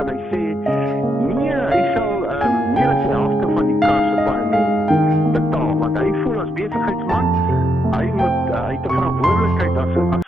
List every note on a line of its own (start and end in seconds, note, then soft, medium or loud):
0.00 0.64 C#3 soft
0.00 0.28 G#3 soft
0.00 0.63 F4 soft
0.00 0.65 G#4 soft
0.00 0.70 F5 medium
0.00 0.69 G5 medium
0.31 0.66 G#3 soft
0.66 2.74 C#3 soft
0.66 1.41 D#5 medium
1.03 2.40 A#3 soft
1.37 2.74 C#4 soft
1.37 1.74 C#5 medium
1.71 2.75 F4 soft
1.71 2.45 F5 medium
2.41 2.77 A#3 soft
2.41 2.78 G#5 medium
2.76 4.85 C#3 medium
2.76 3.85 G5 medium
3.13 4.49 G#3 soft
3.48 4.85 D#4 soft
3.82 4.86 G#4 soft
3.82 4.19 F5 medium
4.18 4.51 D#5 medium
4.53 4.88 G#3 soft
4.53 4.90 F5 medium
4.88 7.08 D#3 medium
4.88 6.31 G5 medium
5.25 6.69 A#3 soft
5.62 7.07 D#4 soft
5.99 7.08 G4 soft
6.72 7.10 A#3 soft
6.72 7.11 A#5 medium
7.09 9.22 F2 soft
7.09 8.16 A5 medium
7.49 8.87 C3 soft
7.84 9.22 A3 soft
8.19 9.23 C4 soft
8.19 8.92 G5 medium
8.89 9.24 C3 soft
8.89 9.26 C#6 medium
9.24 10.22 F2 soft
9.24 10.22 C6 medium
9.61 10.22 C4 soft
9.96 10.22 F3 soft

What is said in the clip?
en hy sê nee, hy sal ehm um, meer as die helfte van die kar se paaiement betaal want hy voel as besigheidsman hy moet uh, hy het 'n verantwoordelikheid as 'n as